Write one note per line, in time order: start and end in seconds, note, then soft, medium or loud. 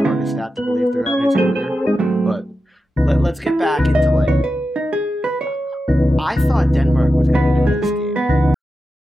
0.05 0.35 C#3 medium
0.05 0.35 G#3 medium
0.05 0.35 B3 medium
0.05 0.35 E4 medium
0.57 1.02 B3 medium
0.57 1.01 B4 medium
1.06 1.37 C#4 medium
1.06 1.37 C#5 loud
1.35 1.49 G#2 medium
1.35 1.49 F#3 medium
1.35 1.50 A3 medium
1.35 1.50 C4 medium
1.35 1.52 C4 medium
1.35 1.52 G#4 medium
1.35 1.52 A4 medium
1.35 1.52 C5 loud
1.55 1.86 C4 medium
1.55 1.85 G#4 medium
1.55 1.86 A4 medium
1.55 1.86 C5 medium
1.86 1.95 G#3 medium
1.86 1.96 C4 medium
1.86 1.95 D#4 medium
1.86 1.95 G#4 loud
1.99 2.29 G#2 medium
1.99 2.30 F#3 medium
1.99 2.30 A3 medium
1.99 2.30 C4 medium
2.96 3.27 C#2 medium
2.96 3.27 C#3 medium
2.96 3.27 E3 medium
2.96 3.27 B3 medium
2.96 3.27 D#4 medium
3.46 3.62 E4 medium
3.63 3.78 G#4 medium
3.78 4.24 C#2 medium
3.78 4.24 C#3 medium
3.78 4.24 E3 medium
3.78 4.24 B3 medium
3.78 4.24 D#4 medium
3.78 3.94 B4 medium
3.95 4.27 D#5 loud
4.27 4.41 C#2 medium
4.27 4.41 C#3 medium
4.27 4.41 E3 medium
4.27 4.41 B3 medium
4.27 4.41 D#4 medium
4.27 4.42 C#5 medium
4.44 4.75 B4 medium
4.76 4.91 D#4 medium
4.93 5.24 G#4 medium
5.24 5.39 B4 medium
5.41 6.18 C#5 medium
5.88 6.18 C#2 medium
5.88 6.18 C#3 medium
5.88 6.18 E3 medium
5.88 6.18 B3 medium
5.88 6.18 D#4 medium
6.36 7.72 C#2 medium
6.36 7.72 C#3 medium
6.36 7.73 E3 medium
6.36 7.73 B3 medium
6.36 7.73 D#4 medium
7.35 7.66 B3 medium
7.35 7.66 B4 medium
7.67 7.81 G#3 medium
7.67 7.81 G#4 medium
7.83 8.15 G#3 medium
7.83 8.14 G#4 medium
8.16 8.54 B3 medium
8.16 8.54 B4 medium
8.28 8.54 C#2 medium
8.28 8.54 C#3 medium
8.28 8.54 E3 medium
8.28 8.54 B3 medium
8.28 8.54 D#4 medium